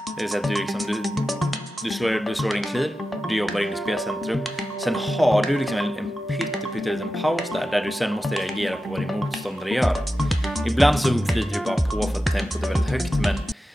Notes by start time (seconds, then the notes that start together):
Already playing: A#5
0.07 closed hi-hat, high tom, cabasa, high woodblock
0.19 closed hi-hat, cabasa
0.31 open hi-hat, cabasa, high woodblock
0.44 closed hi-hat, mid tom, high tom, cowbell, cabasa
0.56 closed hi-hat, cabasa, high woodblock
0.68 G3, closed hi-hat
0.80 open hi-hat, high tom, cabasa
0.93 open hi-hat, cabasa, high woodblock
1.04 G3, closed hi-hat, cabasa
1.17 A3, closed hi-hat, mid tom, high tom, high woodblock
1.29 D4, open hi-hat, cowbell, cabasa
1.41 F3, closed hi-hat, mid tom, cabasa, high woodblock
1.53 finger snap, closed hi-hat, high tom, cabasa
1.66 open hi-hat
1.78 open hi-hat, cabasa, high woodblock
1.90 G3, closed hi-hat, high tom, cabasa
2.02 G1 G4, high tom
2.12 D5, high woodblock
2.26 A#1 A#5, cowbell
2.39 mid tom, high tom, high woodblock
2.51 finger snap
2.64 G3 D4, finger snap
2.75 D2 D4, high tom, high woodblock
3.00 G3, high woodblock
3.12 A3, high tom, cowbell
3.24 G2 F3, high woodblock
3.48 F3, finger snap, high tom
3.61 high woodblock
3.73 F4
3.85 F4, high tom, high woodblock
3.97 G1, cowbell
4.10 high woodblock
4.21 A#1, high tom
4.34 mid tom
4.46 finger snap, high woodblock
4.59 G3, finger snap, high tom
4.70 D2, high woodblock
4.83 cowbell
4.95 G3, high tom, high woodblock
5.07 A3, mid tom
5.19 A#1 F3
5.32 G1, mid tom, high tom, high woodblock
5.43 F3, finger snap
5.56 high woodblock
5.68 G1, high tom, cowbell
5.81 high woodblock
5.92 G1
6.05 high tom
6.17 A#1, high woodblock
6.29 mid tom
6.38 A5, finger snap, high tom, high woodblock
6.54 G3, finger snap, cowbell
6.65 D2, high woodblock
6.78 high tom
6.90 G3
7.03 A3, high woodblock
7.14 G2 F3, high tom
7.27 high woodblock
7.38 F3, finger snap, cowbell
7.52 high tom, high woodblock
7.87 G1, high tom, high woodblock
8.12 A#1, high woodblock
8.25 mid tom, high tom, cowbell
8.36 finger snap, high woodblock
8.49 G3, finger snap
8.61 D2, high tom
8.73 high woodblock
8.85 G3
8.98 A3, mid tom, high tom, high woodblock
9.09 D2 D3, cowbell
9.22 mid tom, high woodblock
9.34 finger snap, high tom
9.46 G1
9.58 high woodblock
9.71 A#3, high tom
9.82 G1, kick, closed hi-hat, high tom, cabasa
9.95 closed hi-hat, cowbell, cabasa, high woodblock
10.07 A#1, open hi-hat, cabasa
10.20 closed hi-hat, mid tom, high tom, cabasa, high woodblock
10.31 finger snap, kick, closed hi-hat, cabasa
10.44 G3 D4, finger snap, closed hi-hat
10.56 D2 D4, open hi-hat, high tom, cabasa, high woodblock
10.69 open hi-hat, cabasa
10.80 G3, kick, closed hi-hat, cabasa, high woodblock
10.93 A3, closed hi-hat, high tom
11.04 G2 F3, open hi-hat, mid tom, cabasa, high woodblock
11.18 cabasa
11.29 F3, finger snap, kick, closed hi-hat, high tom, cowbell, cabasa
11.42 closed hi-hat, high woodblock
11.53 F4, open hi-hat, cabasa
11.66 F4, closed hi-hat, high tom, cabasa, high woodblock
11.78 G1, kick, closed hi-hat, cabasa
11.90 closed hi-hat, cabasa, high woodblock
12.02 A#1, open hi-hat, high tom, cabasa
12.15 closed hi-hat, cabasa
12.26 finger snap, kick, closed hi-hat, cabasa, high woodblock
12.39 G3, finger snap, closed hi-hat, high tom
12.51 D2, open hi-hat, cabasa, high woodblock
12.63 open hi-hat, cowbell, cabasa
12.75 G3, kick, closed hi-hat, high tom, cabasa, high woodblock
12.88 A3, closed hi-hat, mid tom
13.00 A#1 F3, open hi-hat, cabasa
13.12 G1, mid tom, high tom, cabasa, high woodblock
13.24 F3, finger snap, kick, closed hi-hat, cabasa
13.37 closed hi-hat, high woodblock
13.48 G1, open hi-hat, high tom, cabasa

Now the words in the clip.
Det vill säga att du, liksom, du, du, slår, du slår din kliv, du jobbar in i spelcentrum. Sen har du liksom en, en pytteliten paus där, där du sen måste reagera på vad din motståndare gör. Ibland så flyter du bara på för att tempot är väldigt högt, men